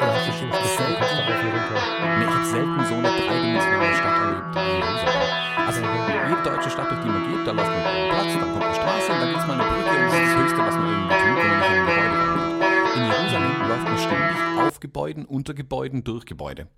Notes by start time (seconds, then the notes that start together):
Already playing: E2 B2 E3
0.01 C#4, tabla na
0.11 E3 B3
0.26 tabla ke
0.51 F#3, tabla tin
0.73 E2
0.77 A3, tabla na
1.01 B3, tabla na
1.27 E4, tabla na
1.33 B2
1.52 E4, tabla te
1.64 tabla te
1.75 A3, tabla ke
1.90 tabla te
1.96 E3
2.02 E3, tabla tin, tabla ge
2.28 E4, tabla na
2.53 E3, tabla na
2.79 E4, tabla na
3.04 F#3, tabla te
3.17 E2, tabla te
3.29 E3, tabla ke
3.42 tabla te
3.55 F#3, tabla tin, tabla ge
3.79 B2 E3, tabla na
3.93 tabla ke
4.06 E4, tabla na
4.30 tabla ke
4.42 E3
4.56 F#3, tabla tin
4.81 A3, tabla na
5.03 E3 B3, tabla na
5.14 C#4
5.20 B3
5.32 tabla na
5.57 E4, tabla na, tabla ge
5.66 E2
5.82 A3, tabla te
6.07 E3, tabla tin, tabla ge
6.27 B2
6.32 E4, tabla na
6.58 tabla na
6.82 E4, tabla na
6.88 E3
7.08 E4, tabla te
7.21 tabla te
7.33 E4, tabla ke
7.47 E3, tabla te
7.58 A3, tabla tin, tabla ge
7.84 F#3, tabla na
8.10 E2 E3, tabla na
8.34 E4, tabla ke
8.60 A3, tabla tin
8.74 B2
8.85 F#3, tabla na
9.09 E3, tabla na
9.34 E3 E4, tabla na
9.59 A3, tabla na, tabla ge
9.83 F#3, tabla te
9.95 E3
10.09 B2 E3 E4, tabla tin, tabla ge
10.34 E4, tabla na
10.60 E4, tabla na
10.71 E3
10.85 E4, tabla na
11.09 F#3, tabla na
11.33 E3, tabla ke
11.61 F#3, tabla tin, tabla ge
11.86 E3, tabla na
11.94 E2
11.98 tabla ke
12.11 E4, tabla te
12.23 tabla te
12.35 E4, tabla ke
12.48 tabla te
12.55 B2
12.60 F#3, tabla tin
12.85 A3, tabla na
13.10 B3, tabla na
13.16 E3
13.36 E4, tabla na
13.60 E4, tabla na, tabla ge
13.77 E3
13.85 A3, tabla te
14.10 E3, tabla tin, tabla ge
14.35 E2 E4, tabla na
14.60 E4, tabla na